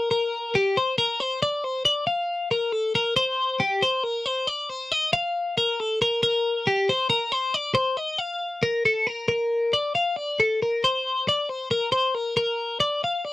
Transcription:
0.11 A#4
0.55 G4
0.77 C5
0.98 A#4
1.20 C5
1.43 D5
1.64 C5
1.85 D5
2.07 F5
2.51 A#4
2.72 A4
2.95 A#4
3.16 C5
3.60 G4
3.82 C5
4.04 A#4
4.26 C5
4.47 D5
4.69 C5
4.92 D#5
5.13 F5
5.58 A#4
5.80 A4
6.02 A#4
6.23 A#4
6.67 G4
6.89 C5
7.10 A#4
7.32 C5
7.54 D5
7.75 C5
7.97 D#5
8.18 F5
8.63 A#4
8.85 A4
9.07 A#4
9.28 A#4
9.73 D5
9.95 F5
10.16 D5
10.40 A4
10.62 A#4
10.84 C5
11.29 D5
11.49 C5
11.71 A#4
11.92 C5
12.15 A#4
12.37 A#4
12.80 D5
13.04 F5
13.25 D5

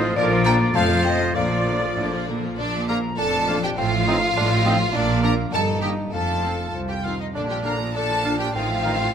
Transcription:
Already playing: A2 F3 F4 C5 D#5
0.02 F3 C4 F4
0.16 A#1 A#2 D3 F3 D4 F4 A#4 D5
0.31 F3 A#3 F4
0.37 F3
0.46 D3 F3 D4 A#4 G5 A#5
0.56 F4 D5
0.60 F3 A#3
0.74 F1 F2 F3 A3 C4 F4 A4 C5 F5 A5
0.89 F3 A3 F4
0.96 F3
1.04 F3 A3 C4 A4 D#5 G5
1.16 F3 A3 C5
1.21 F4
1.34 A#1 A#2 D3 F3 D4 F4 A#4 D5 F5
1.51 F3 A#3 F4
1.57 F3
1.67 D3 F3 D4 A#4
1.77 F4
1.82 F3 A#3 F4
1.96 A#1 A2 D3 D4 A#4 D5
2.12 F3 A#3 F4
2.18 F4
2.27 A#2 D3 F3 D4 A#4
2.38 F3
2.44 F3 A#3 F4
2.58 A#1 A#2 D4 D5
2.79 F3
2.88 F3 A#3 D4 F4 A#4 F5 A#5
2.99 F4
3.17 F1 F2 D4 A4 D5 A5
3.38 F4
3.48 F3 A#3 D4 F4 F5
3.58 F3
3.63 G4 G5
3.77 A1 A2 C4 F4 F5
3.98 F3
4.07 F3 C4 D#4 D#5
4.17 F4
4.36 A1 A2 D4 D#5
4.56 F4
4.65 F3 C4 D#4 D#5
4.75 F3
4.94 A#1 A#2 A#3 D4 D5
5.14 A#3
5.23 F3 A#3 D4 A#4 D5 A#5
5.33 F4 D5
5.53 G1 G2 D#4 A4 A5
5.73 A#3
5.81 D#3 G3 A#3 D#4 G4 D#5 G5
5.92 D#4 D#5
6.12 F1 F2 F4 A4 A5
6.33 C4
6.43 F3 C4 F5
6.54 F4
6.73 C2 F3 C5
6.89 G4 G5
6.94 F4
7.03 D#3 F3 C4 F4 F5
7.15 C4
7.20 D#4 D#5
7.34 A#1 A#2 D3 D4 D5
7.48 F3 F4 G4 G5
7.55 D4
7.63 D3 F3 D4 A#4 F5 A#5
7.75 F4
7.80 F3 F4
7.93 D3 D4 A4 D5 A5
8.10 F3 F4
8.15 A#4
8.25 D3 F3 D4 F5
8.35 F4
8.40 F3 F4 G4 G5
8.54 A1 A2 D#3 C4 D#4 F4 F5
8.69 F3 F4
8.74 D#4
8.84 D#3 F3 D#4 F5
8.94 F4
8.99 F3 F4

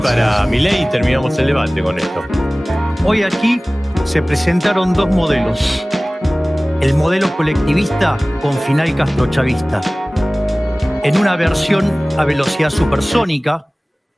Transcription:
Already playing: C3 G#3 C4 D#4 F#4 A#4 D#5
0.05 A#1 C4 F#4 G#4, closed hi-hat
0.36 C2, kick, closed hi-hat
0.69 C4, snare, clap, closed hi-hat
0.73 F#4 G#4 D#5
0.99 F#3 C#4, closed hi-hat
1.03 D#2 C#3 F#3 D#4 F4, kick
1.09 A#4
1.23 D#3, closed hi-hat
1.36 D#2 C#5, closed hi-hat
1.67 closed hi-hat
1.86 closed hi-hat
1.99 C#4 F#4 A#4, snare, clap, closed hi-hat
2.23 C#2
2.30 G#3 C#4
2.34 C#2 A#3 D#4 F4, kick, closed hi-hat
2.39 A#4
2.51 closed hi-hat
2.65 D#2 C#4 F4 A#4, closed hi-hat
2.97 F2, kick, closed hi-hat
3.30 C#4, snare, clap, closed hi-hat
3.34 F4 A#4
3.64 C#2, closed hi-hat
3.84 closed hi-hat
3.95 D#2 D#3 F3 F#3 C#4 D#4, kick, closed hi-hat
4.00 A#4
4.28 F#5, closed hi-hat
4.47 closed hi-hat
4.60 C#4 F#4, snare, clap, closed hi-hat
4.65 A#4
4.84 G#1
4.90 G#3 A#3
4.95 G#1 C3 G#3 D#4 F#4 D#5, kick, closed hi-hat
4.99 C4 A#4
5.12 closed hi-hat
5.27 A#1 C4 F#4 G#4, closed hi-hat
5.58 C2, kick, closed hi-hat
5.91 C4 F#4, snare, clap, closed hi-hat
5.95 G#4 D#5
6.21 F#3 C#4, kick, closed hi-hat
6.26 D#2 C#3 F#3 D#4 F4
6.31 A#4
6.44 closed hi-hat
6.57 C#5, closed hi-hat
6.88 closed hi-hat
7.08 closed hi-hat
7.21 C#4 F#4, snare, clap, closed hi-hat
7.25 A#4
7.45 C#2
7.51 G#3 C#4, kick, closed hi-hat
7.56 C#2 A#3 D#4 F4, snare
7.61 G#4
7.67 A#4
7.73 closed hi-hat
7.88 G#1 C#4 F4 A#4, closed hi-hat
8.19 A#1, kick, closed hi-hat
8.41 snare, closed hi-hat
8.52 C#4 F4, closed hi-hat
8.56 A#4
8.86 C#2, closed hi-hat
9.06 snare, closed hi-hat
9.17 D#2 D#3 F3 F#3 C#4 D#4, kick, closed hi-hat
9.22 G#4
9.28 A#4
9.49 F#5, closed hi-hat
9.69 closed hi-hat
9.82 C#4 F#4, snare, clap, closed hi-hat
9.86 A#4
10.06 G#1
10.12 G#3 C4
10.16 G#1 C3 G#3 D#4 F#4 D#5, kick, closed hi-hat
10.22 A#4
10.34 closed hi-hat
10.49 A#1, closed hi-hat
10.80 C2, kick, closed hi-hat
11.03 C4 F#4 G#4
11.13 C4 F#4 G#4, snare, clap, closed hi-hat
11.43 F#3 C#4
11.47 D#2 C#3 F#3 D#4 F4, kick, closed hi-hat
11.52 A#4
11.67 D#3, closed hi-hat
11.80 D#2 C#5, closed hi-hat
12.10 closed hi-hat
12.30 closed hi-hat
12.43 C#4 F#4 A#4, snare, clap, closed hi-hat
12.67 C#2
12.73 G#3 C#4
12.77 C#2 A#3 D#4 F4, kick, closed hi-hat
12.82 A#4
12.95 closed hi-hat
13.10 D#2 C#4 F4 A#4, closed hi-hat

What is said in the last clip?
Para Milei y terminamos el debate con esto. Hoy aquí se presentaron dos modelos. El modelo colectivista con final castrochavista. En una versión a velocidad supersónica,